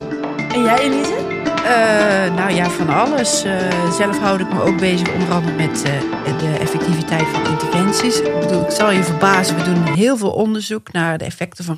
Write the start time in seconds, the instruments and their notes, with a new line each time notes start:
Already playing: analog synth pad D3 F3 A3 E5, synth texture A4 A5
0.11 kalimba D4, shaker
0.23 darbuka ka, darbuka tek
0.38 fretless electric bass D2, kalimba A3, open hi-hat, claves, shaker
0.50 oud A4, kick, open hi-hat, shaker
0.65 kalimba F4, open hi-hat, shaker
0.76 fretless electric bass A1, finger snap, claves
0.92 kalimba G4, open hi-hat, darbuka tek, shaker
1.04 oud F4, kick, open hi-hat, shaker
1.18 fretless electric bass A1, kalimba G4, open hi-hat, darbuka ka, darbuka dum, shaker
1.31 claves
1.46 kalimba D4, oud E4, open hi-hat, shaker
1.57 oud E4, finger snap, kick, open hi-hat, shaker
1.72 kalimba A3, open hi-hat, darbuka ka, shaker
1.83 fretless electric bass A1, darbuka tek
1.99 kalimba F4, oud F4, open hi-hat, darbuka dum, shaker
2.11 kick, open hi-hat, shaker
2.26 kalimba G4, shaker
2.38 darbuka ka, darbuka tek
2.52 fretless electric bass D2, kalimba G4, open hi-hat, darbuka dum, shaker
2.64 oud F4, kick, open hi-hat, shaker
2.79 kalimba D4, open hi-hat, shaker
2.91 fretless electric bass A1, claves
3.06 kalimba A3, open hi-hat, darbuka tek, shaker
3.18 oud D4, kick, open hi-hat, darbuka dum, shaker
3.33 kalimba F4, open hi-hat, shaker
3.45 fretless electric bass A1, darbuka ka, darbuka dum
3.60 fretless electric bass D2, kalimba G4, open hi-hat, shaker
3.71 oud E4, finger snap, kick, open hi-hat, shaker
3.87 fretless electric bass D2, kalimba G4, open hi-hat, shaker
3.99 fretless electric bass A1
4.13 fretless electric bass A1, kalimba D4, open hi-hat, shaker
4.25 fretless electric bass E2, analog synth pad E3 B3 E4 G4, kick, open hi-hat, shaker
4.40 kalimba A3, shaker
4.51 darbuka ka, darbuka tek
4.67 fretless electric bass E2, kalimba E4, open hi-hat, claves, shaker
4.79 kick, open hi-hat, shaker
4.94 kalimba G4, open hi-hat, shaker
5.05 fretless electric bass D2, finger snap, claves
5.21 kalimba G4, open hi-hat, darbuka tek, shaker
5.32 kick, open hi-hat, shaker
5.47 fretless electric bass A#1, kalimba D4, open hi-hat, darbuka ka, darbuka dum, shaker
5.59 claves
5.74 kalimba A3, open hi-hat, shaker
5.86 finger snap, kick, open hi-hat, shaker
6.01 kalimba E4, open hi-hat, darbuka ka, shaker
6.13 fretless electric bass A#1, darbuka tek
6.27 kalimba G4, open hi-hat, darbuka dum, shaker
6.39 kick, open hi-hat, shaker
6.54 kalimba G4, open hi-hat, shaker
6.66 darbuka ka, darbuka tek
6.81 fretless electric bass E2, kalimba D4, open hi-hat, darbuka ka, darbuka dum, shaker
6.93 kick, open hi-hat, shaker
7.08 kalimba A3, open hi-hat, shaker
7.19 fretless electric bass D2, oud A#4, claves
7.34 kalimba E4, oud A4, open hi-hat, darbuka tek, shaker
7.45 oud A#4, kick, open hi-hat, darbuka dum, shaker
7.61 kalimba G4, open hi-hat, shaker
7.72 fretless electric bass D2, oud A4, darbuka ka, darbuka dum
7.88 fretless electric bass E2, kalimba G4, open hi-hat, shaker
8.00 finger snap, kick, open hi-hat, shaker
8.15 fretless electric bass E2, kalimba D4, open hi-hat, shaker
8.25 fretless electric bass A#1, oud D4
8.42 fretless electric bass D2, kalimba A3, open hi-hat, shaker
8.53 fretless electric bass D2, analog synth pad D3 F3 A3 E5, kick, open hi-hat, shaker
8.68 kalimba F4, shaker
8.79 oud A4, darbuka ka, darbuka tek
8.95 fretless electric bass D2, kalimba C#4, open hi-hat, claves, shaker
9.07 kick, open hi-hat, shaker
9.22 kalimba G4, open hi-hat, shaker
9.34 fretless electric bass A1, finger snap, claves
9.48 kalimba D4, open hi-hat, darbuka tek, shaker
9.60 oud F4, kick, open hi-hat, shaker
9.75 fretless electric bass A1, kalimba A3, open hi-hat, darbuka ka, darbuka dum, shaker
9.87 oud E4, claves